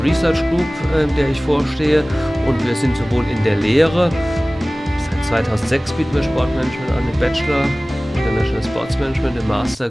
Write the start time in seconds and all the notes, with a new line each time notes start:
0.07 C2 C3 E3 G3 C4 E4 G4 C5, kick, ride
0.32 C2 C4 E4 G4, kick, ride
0.58 G3 C4 D4 E4 G4, snare, ride
0.83 C2 C4 E4 G4, kick, ride
0.97 snare
1.08 C2 C3 G3 C4 D4 E4 G4, kick, ride
1.33 C2 C4 E4 G4, ride
1.37 C4
1.58 C2 G3 C4 E4 G4, snare, ride
1.84 C2 G3 C4 E4 G4 D5, open hi-hat, ride
2.09 G1 G2 D3 G3 C4 D4 E4 G4 C5, kick, ride
2.34 G1 G3 C4 D4 G4, kick, ride
2.59 G3 C4 D4 G4, snare, ride
2.84 G1 G3 C4 D4 G4, kick, ride
2.98 snare
3.10 G1 G2 D3 G3 C4 D4 G4, kick, ride
3.35 G1 G3 C4 D4 G4, ride
3.60 G1 G3 C4 D4 G4, snare, ride
3.84 G1 G3 C4 D4 G4 D5, ride
4.10 E1 E3 G3 A3 B3 D4 E4 F4 G4 A4 B4, kick, ride
4.18 G4
4.35 E1 B3 D4 G4, kick, ride
4.60 G3 B3 D4 G4, snare, ride
4.86 E1 B3 D4 G4, kick, ride
5.00 snare
5.11 E1 E3 G3 B3 D4 G4, kick, ride
5.36 E1 D4 G4, ride
5.40 B3
5.62 E1 G3 B3 D4 G4, snare, ride
5.87 E1 B3 D4 E4 G4 B4, open hi-hat, ride
6.12 D2 D3 F3 G3 C4 D4 E4 G4 A4 C5, kick, ride
6.37 D2 C4 D4 A4, kick, ride
6.63 F3 C4 D4 A4, snare, ride
6.88 D2 C4 D4 A4, kick, ride
7.02 snare
7.13 D2 D3 F3 C4 D4 E4 A4, kick, ride
7.38 D2 C4 D4 F4 A4, ride
7.63 D2 F3 C4 D4 F4 A4, snare, ride
7.89 D2 C4 D4 F4 A4 C5, open hi-hat, ride
8.13 C2 C3 E3 G3 C4 E4 G4 C5, kick, ride
8.39 C2 C4 E4 G4, kick, ride
8.64 G3 C4 E4 G4, snare, ride
8.89 C2 C4 E4 G4, kick, ride
9.02 snare
9.15 C2 C3 E3 G3 C4 E4 G4, kick, ride
9.40 C2 C4 E4 G4, ride
9.64 C2 G3 C4 E4 G4, snare, ride